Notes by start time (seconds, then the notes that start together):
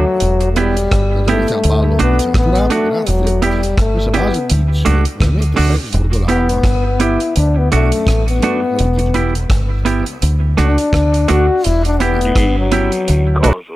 Already playing: F#3
0.07 muted clean electric guitar stroke
0.20 E1, closed hi-hat
0.41 closed hi-hat
0.52 A3
0.56 G3 B3 E4 G4, closed hi-hat
0.77 closed hi-hat
0.91 G1, kick, cross-stick, closed hi-hat
1.28 A3 B3 E4 G4, closed hi-hat
1.48 closed hi-hat
1.64 D2, closed hi-hat
1.99 B1 A3 B3 D4 F#4, closed hi-hat
2.19 closed hi-hat
2.34 A1 B3, kick, cross-stick, closed hi-hat
2.55 closed hi-hat
2.70 A3 D4 F#4, closed hi-hat
2.91 muted clean electric guitar stroke
3.06 E1 F#3, closed hi-hat
3.27 closed hi-hat
3.42 G3 B3 E4 G4, closed hi-hat
3.63 closed hi-hat
3.77 G1 A3, kick, cross-stick, closed hi-hat
4.14 B3 E4 G4, closed hi-hat
4.34 closed hi-hat
4.50 D2, closed hi-hat
4.85 C#2 A3 D4 F#4, closed hi-hat
5.05 closed hi-hat
5.20 D2, kick, cross-stick, closed hi-hat
5.42 closed hi-hat
5.56 D2 A3 D4 F#4, open hi-hat
5.93 E1, closed hi-hat
6.13 closed hi-hat
6.28 B3 E4 G4, closed hi-hat
6.49 closed hi-hat
6.63 G1, kick, cross-stick, closed hi-hat
7.00 B3 E4 G4, closed hi-hat
7.20 closed hi-hat
7.36 D2 D4, closed hi-hat
7.58 B3
7.72 B1 A3 D4 F#4, closed hi-hat
7.92 closed hi-hat
8.07 A1, kick, cross-stick, closed hi-hat
8.28 B3, closed hi-hat
8.42 A3 D4 F#4, closed hi-hat
8.62 muted clean electric guitar stroke
8.79 E1, closed hi-hat
8.99 closed hi-hat
9.14 B3 E4 G4, closed hi-hat
9.35 closed hi-hat
9.50 G1, kick, cross-stick, closed hi-hat
9.85 B3 E4 G4, closed hi-hat
10.06 closed hi-hat
10.22 D2, closed hi-hat
10.57 C#2 A3 D4 F#4, cross-stick, closed hi-hat
10.78 closed hi-hat
10.93 D2, kick, cross-stick, closed hi-hat
11.14 closed hi-hat
11.28 D2 A3 D4 F#4, closed hi-hat
11.48 muted clean electric guitar stroke
11.64 E1 E4, closed hi-hat
11.85 D4, closed hi-hat
12.00 B3 E4 G4, closed hi-hat
12.21 closed hi-hat
12.36 G1, kick, cross-stick, closed hi-hat
12.58 F#3
12.72 B3 E4 G4, closed hi-hat
12.92 closed hi-hat
13.08 D2, closed hi-hat
13.43 B1 A3 D4 F#4, closed hi-hat